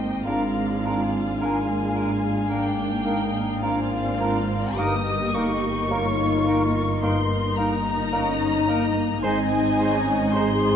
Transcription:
0.00 0.22 G#1 soft
0.00 0.22 G#2 soft
0.00 0.31 D#3 soft
0.00 2.22 G#3 soft
0.00 0.26 A#3 soft
0.00 1.38 C4 soft
0.00 0.22 D#4 soft
0.00 0.26 D#4 soft
0.00 3.77 G#4 soft
0.00 0.26 C5 soft
0.00 0.31 C5 soft
0.00 0.24 D#5 soft
0.00 0.31 D#5 soft
0.00 0.23 G5 medium
0.00 0.27 G5 soft
0.25 4.74 G#1 soft
0.25 2.50 G#2 soft
0.25 4.74 G#2 soft
0.25 1.40 G#3 soft
0.25 0.42 A#3 soft
0.25 4.62 D4 soft
0.25 0.43 D4 soft
0.25 2.47 F4 soft
0.25 0.42 A#4 soft
0.25 0.84 A#4 soft
0.25 1.42 D5 soft
0.25 1.39 F5 medium
0.25 1.42 F5 soft
0.66 2.87 A#3 soft
0.85 1.02 A#3 soft
0.85 1.01 D4 soft
0.85 3.63 G#4 soft
0.85 1.01 A#4 soft
1.40 2.48 G#3 soft
1.40 4.62 A#3 soft
1.40 1.59 A#3 soft
1.40 1.58 D4 soft
1.40 1.57 A#4 soft
1.40 3.59 F5 soft
1.40 2.50 G#5 medium
1.40 2.24 G#5 soft
1.78 4.01 D5 soft
1.95 2.12 A#3 soft
1.95 2.12 D4 soft
1.95 2.11 A#4 soft
2.50 4.83 G#2 soft
2.50 2.66 A#3 soft
2.50 3.63 A#3 soft
2.50 3.07 D4 soft
2.50 2.68 D4 soft
2.50 2.66 A#4 soft
2.50 3.63 G5 medium
2.50 3.64 G5 soft
2.88 5.15 A#3 soft
3.06 3.22 A#3 soft
3.06 3.23 D4 soft
3.06 3.63 D#4 soft
3.06 3.22 A#4 soft
3.25 4.38 A#4 soft
3.62 3.79 A#3 soft
3.62 4.78 C4 soft
3.62 4.83 D4 soft
3.62 3.81 D4 soft
3.62 4.78 F4 soft
3.62 4.20 G#4 soft
3.62 3.78 A#4 soft
3.62 4.76 D5 soft
3.62 4.75 F5 medium
3.62 4.79 F5 soft
4.02 4.83 D5 soft
4.20 4.36 A#3 soft
4.20 4.38 D4 soft
4.20 4.76 A#4 soft
4.20 4.37 A#4 soft
4.40 5.53 A#4 soft
4.77 9.20 G1 soft
4.77 9.20 G2 soft
4.77 7.00 G2 soft
4.77 4.94 A#3 soft
4.77 5.90 A#3 soft
4.77 9.20 A#3 soft
4.77 9.20 D#4 soft
4.77 4.95 D#4 soft
4.77 5.89 G4 soft
4.77 5.89 A#4 soft
4.77 4.94 A#4 medium
4.77 5.91 D#5 soft
4.77 5.35 D#6 medium
4.77 5.36 D#6 medium
5.16 7.38 A#3 soft
5.33 5.51 A#3 soft
5.33 5.53 D#4 soft
5.33 5.52 A#4 soft
5.33 7.01 C#6 medium
5.54 6.64 A#4 soft
5.90 6.07 A#3 soft
5.90 7.00 A#3 soft
5.90 8.12 D#4 soft
5.90 6.09 D#4 soft
5.90 7.02 F4 soft
5.90 6.46 A#4 soft
5.90 6.07 A#4 soft
5.90 6.47 C#5 soft
6.28 8.48 D#5 soft
6.47 6.63 A#3 soft
6.47 6.65 D#4 soft
6.47 6.63 A#4 soft
6.47 7.00 A#4 soft
6.65 7.75 A#4 soft
7.01 9.28 G2 soft
7.01 7.19 A#3 soft
7.01 9.23 D#4 medium
7.01 7.21 D#4 soft
7.01 8.10 A#4 soft
7.01 7.19 A#4 soft
7.01 7.56 C6 medium
7.39 9.28 A#3 soft
7.57 7.74 A#3 soft
7.57 7.75 D#4 soft
7.57 7.74 A#4 soft
7.57 8.94 A#5 medium
7.57 9.24 A#5 medium
7.76 8.85 A#4 soft
8.12 8.29 A#3 soft
8.12 8.67 C#4 medium
8.12 10.75 D#4 soft
8.12 8.30 D#4 soft
8.12 8.28 A#4 soft
8.12 9.23 D#5 soft
8.50 10.69 D#5 soft
8.68 8.84 A#3 soft
8.68 9.24 A#3 medium
8.68 8.86 D#4 soft
8.68 8.84 A#4 soft
8.86 9.28 A#4 soft
9.22 10.75 G#1 medium
9.22 10.75 G#2 medium
9.22 10.75 G#2 soft
9.22 9.40 G#3 medium
9.22 10.75 C4 medium
9.22 9.80 C4 medium
9.22 10.75 D#4 medium
9.22 10.33 D#4 medium
9.22 9.41 D#4 medium
9.22 10.32 G#4 medium
9.22 9.39 C5 medium
9.22 10.33 D#5 medium
9.22 10.32 G#5 medium
9.22 10.36 G#5 medium
9.60 10.75 C4 soft
9.79 9.96 G#3 soft
9.79 10.35 C#4 soft
9.79 9.97 D#4 soft
9.79 9.95 C5 soft
9.97 10.75 G#4 soft
10.33 10.51 G#3 medium
10.33 10.51 D#4 soft
10.33 10.75 D#4 medium
10.33 10.75 G#4 medium
10.33 10.75 C5 medium
10.33 10.75 C5 soft
10.33 10.50 C5 soft
10.33 10.75 C6 medium
10.70 10.75 D#5 soft

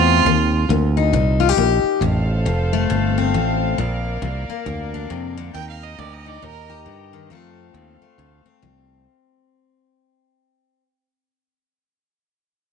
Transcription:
0.00 0.24 E2 loud
0.00 0.24 A3 medium
0.00 0.26 C4 medium
0.00 0.67 F4 loud
0.25 0.68 D#2 medium
0.25 0.67 D#3 medium
0.69 1.12 D2 loud
0.69 1.11 A#3 medium
0.97 2.00 D#4 medium
1.13 1.56 C2 loud
1.13 1.54 A#2 medium
1.40 1.49 F4 medium
1.49 2.02 G4 medium
1.57 1.82 A#1 medium
1.57 1.99 A#3 medium
1.84 muted fingered electric bass stroke soft
2.01 2.44 A1 medium
2.01 2.43 F2 medium
2.01 3.77 A4 medium
2.01 3.76 C5 medium
2.01 5.51 F5 medium
2.46 2.89 F1 loud
2.46 2.87 F3 medium
2.73 3.76 A3 medium
2.90 3.33 G1 loud
2.90 3.31 C3 medium
3.18 3.79 C4 medium
3.34 3.77 A1 loud
3.34 3.75 F3 medium
3.77 4.21 A#1 medium
3.77 4.19 A#2 medium
3.77 5.52 A#3 medium
3.77 5.52 A#4 medium
3.77 5.52 D5 medium
4.22 4.47 C2 loud
4.22 4.63 F3 medium
4.49 5.53 A#3 medium
4.49 muted fingered electric bass stroke soft
4.66 5.09 D2 loud
4.66 5.07 F2 medium
4.94 5.53 D4 medium
5.10 5.53 F2 loud
5.10 5.37 C3 medium
5.37 5.55 D3 medium
5.54 5.97 D#2 medium
5.54 5.95 D#3 medium
5.54 7.28 D#4 medium
5.54 7.28 D#5 medium
5.54 7.29 G5 medium
5.54 5.68 G5 loud
5.54 7.29 A#5 medium
5.70 5.85 F5 medium
5.84 6.00 D#5 medium
5.99 6.41 D2 loud
5.99 6.39 A#3 medium
5.99 6.15 D5 medium
6.14 6.30 D#5 loud
6.26 7.29 D#4 medium
6.26 6.45 D5 loud
6.42 6.85 D#2 loud
6.42 6.83 A#2 medium
6.42 6.69 A#4 loud
6.70 7.29 G4 medium
6.86 7.29 G2 medium
6.86 7.13 D3 medium
7.13 7.30 D#3 medium
7.29 7.71 F2 medium
7.29 7.73 F2 medium
7.29 7.73 F3 medium
7.29 8.01 A3 medium
7.29 8.44 C4 medium
7.29 9.04 A4 medium
7.29 9.06 A4 medium
7.29 9.04 C5 medium
7.29 9.04 F5 medium
7.74 7.99 D#2 loud
7.74 8.15 F3 medium
8.02 9.05 A3 medium
8.18 8.43 D2 loud
8.18 8.59 C3 medium
8.46 10.83 C4 medium
8.62 9.06 C2 loud
8.62 9.03 F3 medium

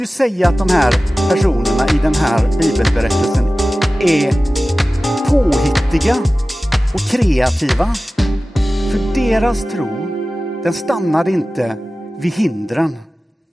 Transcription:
0.44 0.78 F1 loud
0.44 1.14 G#3 medium
0.44 0.47 D4 loud
0.44 1.14 D4 medium
0.44 4.96 F4 medium
0.44 1.14 G4 medium
0.44 kick loud
0.44 closed hi-hat medium
0.44 shaker soft
0.58 shaker soft
0.64 5.09 C5 medium
0.68 0.76 G#4 loud
0.68 open hi-hat loud
0.68 shaker medium
0.82 1.13 C2 loud
0.82 0.88 G4 medium
0.82 closed hi-hat medium
0.82 shaker soft
0.92 1.01 D4 medium
0.92 kick loud
0.92 clap loud
0.92 closed hi-hat medium
0.92 shaker soft
1.06 shaker soft
1.17 1.28 F2 medium
1.17 1.63 G#3 loud
1.17 1.63 D4 medium
1.17 1.63 G4 loud
1.17 open hi-hat loud
1.17 shaker medium
1.30 1.34 G4 medium
1.30 closed hi-hat medium
1.30 shaker soft
1.41 1.61 F1 medium
1.41 1.44 C5 loud
1.41 kick loud
1.41 closed hi-hat medium
1.41 shaker soft
1.65 2.10 F1 loud
1.65 2.35 G#3 medium
1.65 2.35 D4 medium
1.65 2.35 G4 loud
1.65 1.73 G#4 loud
1.65 open hi-hat loud
1.65 shaker medium
1.79 closed hi-hat medium
1.79 shaker soft
1.89 kick loud
1.89 clap loud
1.89 closed hi-hat medium
1.89 shaker soft
2.14 2.24 A#1 loud
2.14 open hi-hat loud
2.14 shaker medium
2.27 2.31 G4 medium
2.27 closed hi-hat medium
2.27 shaker soft
2.37 3.08 G#3 medium
2.37 3.08 D4 medium
2.37 2.41 D4 loud
2.37 3.08 G4 medium
2.37 kick loud
2.37 closed hi-hat medium
2.37 shaker soft
2.52 shaker soft
2.62 2.70 G#4 loud
2.62 open hi-hat loud
2.62 shaker medium
2.75 3.07 C2 loud
2.75 2.82 G4 medium
2.75 closed hi-hat medium
2.75 shaker soft
2.86 2.94 D4 medium
2.86 kick loud
2.86 clap loud
2.86 closed hi-hat medium
2.86 shaker soft
3.00 shaker soft
3.10 3.21 F2 medium
3.10 3.56 G#3 loud
3.10 3.56 D4 loud
3.10 3.56 G4 loud
3.10 open hi-hat loud
3.10 shaker medium
3.24 3.28 G4 medium
3.24 closed hi-hat medium
3.24 shaker soft
3.35 3.38 C5 loud
3.35 kick loud
3.35 closed hi-hat medium
3.35 shaker soft
3.58 3.69 C2 medium
3.58 4.29 G#3 medium
3.58 4.29 D4 medium
3.58 4.29 G4 loud
3.58 3.67 G#4 loud
3.58 open hi-hat loud
3.58 shaker medium
3.72 closed hi-hat medium
3.72 shaker soft
3.83 kick loud
3.83 clap loud
3.83 closed hi-hat medium
3.83 shaker soft
3.96 4.05 F1 medium
4.07 open hi-hat loud
4.07 shaker medium
4.21 4.25 G4 medium
4.21 closed hi-hat medium
4.21 shaker soft
4.31 4.65 A#1 loud
4.31 5.01 C4 medium
4.31 4.35 D4 loud
4.31 5.01 D4 medium
4.31 5.02 G#4 medium
4.31 6.25 A#4 medium
4.31 kick loud
4.31 closed hi-hat medium
4.31 shaker soft
4.45 shaker soft
4.50 6.25 F5 medium
4.56 4.63 A#4 loud
4.56 open hi-hat loud
4.56 shaker medium
4.69 5.01 F2 loud
4.69 4.75 G#4 medium
4.69 6.25 C6 medium
4.69 closed hi-hat medium
4.69 shaker soft
4.79 4.88 D4 medium
4.79 kick loud
4.79 clap loud
4.79 closed hi-hat medium
4.79 shaker soft
4.92 6.25 D6 medium
4.92 shaker soft
5.04 5.15 A#2 medium
5.04 5.50 C4 loud
5.04 5.50 D4 loud
5.04 5.50 G#4 loud
5.04 open hi-hat loud
5.04 shaker medium
5.17 5.22 G#4 medium
5.17 closed hi-hat medium
5.17 shaker soft
5.28 5.48 A#1 medium
5.28 5.31 C5 loud
5.28 kick loud
5.28 closed hi-hat medium
5.28 shaker soft
5.52 5.97 A#1 medium
5.52 6.22 C4 medium
5.52 6.22 D4 medium
5.52 6.23 G#4 loud
5.52 5.60 A#4 loud
5.52 open hi-hat loud
5.52 shaker medium
5.66 closed hi-hat medium
5.66 shaker soft
5.76 kick loud
5.76 clap loud
5.76 closed hi-hat medium
5.76 shaker soft
6.01 6.11 D2 loud
6.01 open hi-hat loud
6.01 shaker medium
6.14 6.18 G#4 medium
6.14 closed hi-hat medium
6.14 shaker soft
6.25 kick loud
6.25 closed hi-hat medium
6.25 shaker soft
6.39 shaker soft
6.49 open hi-hat loud
6.49 shaker medium
6.62 6.94 G#1 loud
6.62 closed hi-hat medium
6.62 shaker soft
6.73 kick loud
6.73 clap loud
6.73 closed hi-hat medium
6.73 shaker soft
6.87 shaker soft
6.98 7.08 G#2 medium
6.98 open hi-hat loud
6.98 shaker medium
7.11 closed hi-hat medium
7.11 shaker soft
7.22 kick loud
7.22 closed hi-hat medium
7.22 shaker soft
7.46 7.57 D#2 medium
7.46 open hi-hat loud
7.46 shaker medium
7.59 closed hi-hat medium
7.59 shaker soft
7.70 kick loud
7.70 clap loud
7.70 closed hi-hat medium
7.70 shaker soft
7.84 7.92 G#1 medium
7.94 open hi-hat loud
7.94 shaker medium
8.08 closed hi-hat medium
8.08 shaker soft
8.18 8.33 F1 loud
8.18 8.33 G#3 medium
8.18 8.33 D4 medium
8.18 11.88 F4 medium
8.18 8.33 G4 medium
8.18 kick loud
8.18 snare medium
8.26 11.96 C5 medium
8.34 12.04 G5 medium
8.56 9.60 F1 loud
8.56 12.25 G#3 medium
8.56 12.26 D4 medium
8.56 8.69 D4 medium
8.56 12.26 G4 loud
8.56 kick loud
8.56 crash medium

